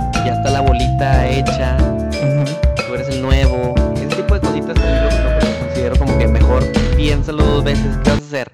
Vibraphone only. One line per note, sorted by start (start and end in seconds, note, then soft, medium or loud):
0.00 0.16 G5 loud
0.14 0.45 F5 loud
0.47 1.49 F5 loud
1.47 2.09 E5 medium
2.14 2.75 D5 loud
2.80 3.47 C#5 medium
3.46 4.40 D5 medium
4.79 5.11 E5 loud
5.12 5.44 D#5 medium
5.46 6.08 C#5 medium
6.10 6.62 C#5 medium
6.62 7.04 B4 medium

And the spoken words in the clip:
ya está la bolita hecha. y Tú eres el nuevo. Ese tipo de cositas sí lo, lo considero como que mejor piénsalo dos veces, ¿qué vas a hacer?